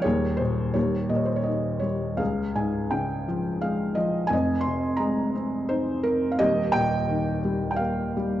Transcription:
0.02 D#1 D#2 G#4 C#5
0.37 A#2 C5
0.74 D#1 D#2 G4 C#5
1.09 A#2 D#5
1.16 C#5
1.25 C5
1.36 C#5
1.44 D#3 D#5
1.79 G3 C#5
2.17 C#2 G#4 F5
2.55 G#2 G#5
2.91 C#3 G5
3.28 F3
3.61 G#3 F5
3.95 F3 D#5
4.27 F1 F2 G#5
4.33 D#5
4.61 C6
4.66 C3
4.97 G#3 A#5
5.35 C4
5.69 D#4 C5
6.03 C4 A#4
6.32 F5
6.39 D#1 D#2 G4 D#5
6.72 A#2 G5
7.09 D#3
7.45 G3
7.71 G5
7.76 A#3 F5
8.17 G3

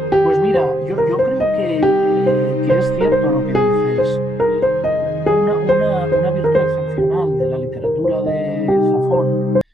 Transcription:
0.12 C3 G3 D#4 G4
0.54 C5
0.98 A#4
1.19 C5
1.40 D#5
1.83 G4
2.26 C5
2.70 C5
3.01 A#4
3.12 C5
3.55 F2 D#3 G#4
3.98 C5
4.40 A#4
4.62 C5
4.84 D#5
5.26 G#4
5.69 C5
6.12 C5
6.44 A#4
6.55 C5
6.98 C3 G3 D#4 G4
7.40 C5
7.84 A#4
8.04 C5
8.26 D#5
8.68 G4
9.12 C5
9.55 C5

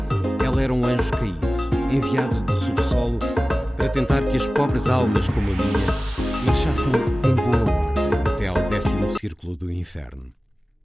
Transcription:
0.10 G4 A#4, mid tom, high agogo, shaker
0.23 G#3 C4 D#4 F4 G#4 C5, shaker
0.40 G#1, cross-stick, high agogo, shaker
0.53 F1, kick, shaker
0.69 shaker
0.83 G#3 C4 D#4 F4 C5 D#5, high agogo, shaker
0.99 G#1, cross-stick, shaker
1.13 F1, kick, cross-stick, high agogo, low woodblock, shaker
1.29 shaker
1.42 A#1 A#3 C4 C#4 F4 A#4 C#5, shaker
1.59 high agogo, shaker
1.72 A#3 C4 C#4 F4, kick, shaker
1.88 shaker
2.02 F4 G#4, high agogo, shaker
2.18 A#3 C4 C#4 F4 G4 A#4, cross-stick, shaker
2.31 kick, shaker
2.48 G#4 C5, mid tom, high agogo, shaker
2.61 A#3 C4 C#4 F4, shaker
2.77 C2 A#4 C#5, cross-stick, high agogo, shaker
2.91 A#1 C5 D#5, kick, shaker
3.07 shaker
3.20 A#3 C4 C#4 F4 C5 D#5, open hi-hat, high agogo, shaker
3.37 C2 C#5 F5, cross-stick, shaker
3.50 A#1 A#4 C#5, kick, cross-stick, high agogo, low woodblock, shaker
3.67 shaker
3.80 G#1 C5 D#5, cross-stick, shaker
3.96 A#4 C#5, high agogo, shaker
4.10 G#1 G#3 C4 D#4 G#4, kick, riser, shaker
4.26 G#4 C5, shaker
4.40 G#4 C5, high agogo, shaker
4.56 G#3 C4 D#4 G#4, cross-stick, shaker
4.69 kick, shaker
4.85 G4 A#4, mid tom, high agogo, shaker
4.98 G#3 C4 D#4 F4 G#4, shaker
5.15 A#1, cross-stick, mid tom, high agogo, shaker
5.29 C2, kick, shaker
5.45 shaker
5.58 G#3 C4 D#4 G#4 C5, high agogo, shaker
5.74 A#1, cross-stick, shaker
5.88 G#1, kick, cross-stick, high agogo, low woodblock, shaker
6.05 shaker
6.18 F1 G#3 C4 D#4 F4 G#4, shaker
6.34 high agogo, shaker
6.47 C#2 G#3 C#4 D#4 F4 G#4, kick, crash, impact, shaker
6.64 shaker
6.78 F4 G#4, high agogo, shaker
6.93 G#3 C#4 D#4 F4 G4 A#4, cross-stick, shaker
7.07 kick, shaker
7.23 G#4 C5, mid tom, high agogo, shaker
7.37 G#3 C#4 D#4 F4 G#4, shaker
7.52 C2 A#4 C#5, cross-stick, high agogo, shaker
7.66 C#2 G#4 D#5, kick, shaker
7.82 shaker
7.96 G#3 C#4 D#4 F4 C5 D#5, open hi-hat, high agogo, shaker
8.12 C2 C#5 F5, cross-stick, shaker
8.25 A#1 G#4 C#5, kick, cross-stick, high agogo, shaker
8.42 shaker
8.55 F1 G#3 C4 D#4 F4 C5 D#5, cross-stick, shaker
8.72 G#4 C5, high agogo, shaker
8.85 G#3 C4 D#4 F4 G#4, kick, shaker
9.01 G#4 C5, shaker

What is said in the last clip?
ela era um anjo caído, enviado do subsolo para tentar que as pobres almas como a minha marchassem em boa ordem até ao décimo círculo do inferno.